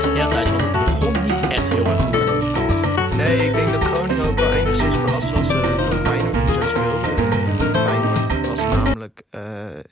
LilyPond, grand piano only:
\new Staff \with { instrumentName = "Grand piano" } { \time 4/4 \key b \minor \tempo 4 = 214 <cis cis' cis''>8 <a a' a''>4 <cis cis' cis''>4 <a a' a''>4 <cis' cis'' cis'''>8~ | <cis' cis'' cis'''>8 <fis fis' fis''>4 <cis cis' cis''>4 <e e' e''>4 <d d' d''>8 | <d d' d''>4 <fis fis' a'>8 <d d' d''>4 <fis fis' a'>8 <fis fis' a'>8 <c c' c''>8~ | <c c' c''>8 <e e' g'>4 <fis fis' a'>4 <c c' c''>8 <fis fis' a'>4 |
<b, b b'>4 <d d' e'>8 <b, b b'>4 <d d' e'>8 <d d' e'>8 <c c' c''>8~ | <c c' c''>8 <ees ees' f'>4 <d d' f'>4 <bes, bes bes'>8 <d d' f'>4 | <bes, bes bes'>4 <d d' ees'>8 <bes, bes bes'>4 <d d' ees'>8 <d d' ees'>8 <a, a a'>8~ | <a, a a'>8 <c c' ees'>4 <c c' d'>4 <a, a a'>8 <c c' d'>4 | }